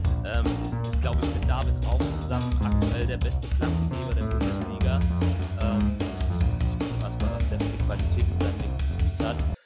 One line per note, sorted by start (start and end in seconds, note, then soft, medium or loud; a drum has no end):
0.05 0.20 A#1 medium
0.05 kick loud
0.05 closed hi-hat medium
0.25 closed hi-hat medium
0.34 kick medium
0.43 0.67 A#1 medium
0.43 snare loud
0.43 closed hi-hat medium
0.64 closed hi-hat soft
0.72 0.88 A#2 medium
0.84 closed hi-hat medium
0.93 kick medium
1.03 1.26 D#2 medium
1.03 closed hi-hat medium
1.13 kick medium
1.22 snare loud
1.22 closed hi-hat medium
1.33 1.41 F1 medium
1.42 1.90 B1 loud
1.42 kick medium
1.42 closed hi-hat soft
1.61 kick loud
1.61 closed hi-hat medium
1.82 snare soft
1.82 closed hi-hat medium
1.92 kick medium
2.00 2.25 D#2 medium
2.00 snare loud
2.00 closed hi-hat medium
2.21 closed hi-hat medium
2.31 2.47 B2 medium
2.31 snare soft
2.41 closed hi-hat medium
2.52 kick medium
2.61 2.85 G#2 medium
2.61 closed hi-hat medium
2.72 kick medium
2.82 snare loud
2.82 closed hi-hat medium
2.92 3.15 A#1 medium
2.92 kick medium
3.01 kick medium
3.01 closed hi-hat medium
3.21 3.37 C2 medium
3.21 kick loud
3.21 closed hi-hat medium
3.42 snare soft
3.42 closed hi-hat medium
3.52 kick medium
3.61 3.85 E2 medium
3.61 snare loud
3.61 closed hi-hat medium
3.72 snare soft
3.82 closed hi-hat soft
3.91 4.07 C3 medium
3.91 snare soft
4.02 closed hi-hat medium
4.12 kick medium
4.21 4.37 A2 medium
4.21 closed hi-hat medium
4.31 kick medium
4.41 4.59 G2 medium
4.41 snare loud
4.41 closed hi-hat medium
4.60 4.78 F#2 medium
4.60 high tom medium
4.81 5.04 F2 medium
4.81 kick medium
4.81 ride medium
5.01 kick medium
5.01 ride medium
5.10 5.26 F2 medium
5.21 snare loud
5.21 ride medium
5.39 5.48 F#2 medium
5.39 snare soft
5.39 ride soft
5.61 5.69 G#2 medium
5.61 kick medium
5.61 ride medium
5.70 5.86 G#2 medium
5.80 kick medium
5.80 ride medium
6.00 6.24 F#2 medium
6.00 snare medium
6.00 ride medium
6.21 kick medium
6.21 ride soft
6.30 6.38 F2 medium
6.41 6.56 A#1 medium
6.41 kick medium
6.41 ride medium
6.61 6.76 A#1 medium
6.61 kick medium
6.61 ride medium
6.80 snare medium
6.80 ride medium
6.90 7.22 A#1 medium
7.00 ride soft
7.20 7.36 A#2 medium
7.20 kick medium
7.20 ride medium
7.40 kick medium
7.40 snare soft
7.40 ride medium
7.51 7.66 G#1 medium
7.60 snare loud
7.60 ride medium
7.80 7.95 A#1 loud
7.80 kick medium
7.80 ride medium
7.90 snare soft
7.99 8.23 F1 medium
7.99 kick medium
7.99 ride medium
8.20 kick medium
8.20 ride medium
8.30 8.46 F1 medium
8.40 snare loud
8.40 ride medium
8.60 8.75 C2 medium
8.60 ride medium
8.79 kick medium
8.79 ride medium
8.89 9.05 F1 medium
8.99 kick medium
8.99 ride medium
9.20 9.43 D#2 medium
9.20 snare loud
9.20 ride medium
9.39 kick medium
9.39 ride medium
9.48 9.54 F1 medium